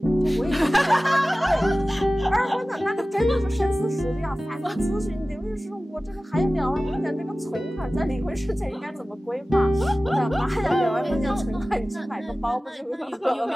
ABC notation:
X:1
M:4/4
L:1/16
Q:"Swing 16ths" 1/4=76
K:Cm
V:1 name="Nylon-string guitar"
z2 D6 G2 G4 G2 | B2 G2 F2 E2 F6 z2 | z2 =A4 =B8 z2 | G6 F8 z2 |]
V:2 name="Synth keys"
[=E,=A,CD^F]2 z [E,A,CDF]3 z2 [=F,G,_A,=B,DG]4- [F,G,A,B,DG] z3 | [E,B,CDG]2 z [E,B,CDG]3 z2 [A,B,CEG]4- [A,B,CEG] z3 | [=E,=A,CD^F]2 z [E,A,CDG=A]3 z2 [=F,G,=B,DG]4- [F,G,B,DG] z3 | [E,B,CDG]2 z [E,B,CD^FG]3 z2 [A,B,CEG]4- [A,B,CEG] z3 |]
V:3 name="Sub bass" clef=bass
D,,,2 =E,,, z4 ^F,,, G,,,2 A,,,2 z4 | C,,3 z G,,,2 z2 F,,,3 E,,, z2 D,,, z | D,,,2 =E,,, z4 ^F,,, G,,,2 A,,,2 z4 | C,,3 z G,,,2 z2 F,,,3 E,,, z2 D,,, z |]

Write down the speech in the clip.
就我已经是对二婚的那个真的是深思熟虑啊，反复咨询刘律师，我这个还有两万块钱这个存款，在离婚之前应该怎么规划？我的妈呀，两万块钱存款，你去买个包不就有有没？